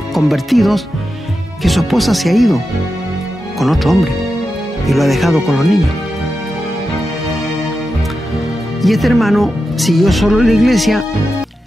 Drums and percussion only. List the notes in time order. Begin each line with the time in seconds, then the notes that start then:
0.58 taiko high
0.94 taiko mid
1.29 taiko low
1.64 taiko
3.75 taiko
5.83 taiko
7.94 taiko
10.08 taiko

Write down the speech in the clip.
convertidos que su esposa se ha ido con otro hombre y lo ha dejado con los niños. Y este hermano siguió solo en la iglesia